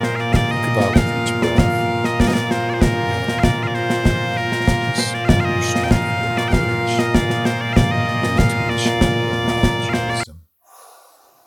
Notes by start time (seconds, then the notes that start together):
Already playing: A#2 A#3 F4
0.03 C5, snare
0.16 F5, snare
0.20 D5
0.33 D5 F5, concert bass drum, snare
0.51 D#5
0.80 snare
0.94 G5, concert bass drum, snare
0.98 F5
1.27 snare
1.42 D5, snare
1.58 F5, concert bass drum, snare
1.74 snare
2.04 D#5, snare
2.20 D5, concert bass drum, snare
2.28 D#5
2.34 D5, snare
2.51 C5, snare
2.70 C5 D5
2.81 A#4, concert bass drum, snare
3.13 snare
3.28 snare
3.39 F5
3.43 D5, concert bass drum, snare
3.63 F5
3.67 D5
3.74 C5, snare
3.90 snare
4.05 concert bass drum, snare
4.37 A#4, snare
4.52 snare
4.67 concert bass drum, snare
4.83 snare
4.98 C5, snare
5.14 D5, snare
5.25 D5 F5, concert bass drum, snare
5.40 F5
5.45 D#5
5.76 snare
5.84 G5
5.91 F5, concert bass drum, snare
6.22 snare
6.37 D5, snare
6.48 G5
6.53 F5, concert bass drum, snare
6.68 snare
6.99 D#5, snare
7.14 D5, concert bass drum, snare
7.30 snare
7.45 C5, snare
7.61 D5
7.73 D5 F5, concert bass drum, snare
7.91 D#5
8.08 snare
8.23 snare
8.38 F5, concert bass drum, snare
8.69 D5, snare
8.86 snare
9.01 concert bass drum, snare
9.32 snare
9.48 snare
9.63 concert bass drum, snare
9.79 snare
9.89 F5
9.93 C5, snare
10.09 D5, snare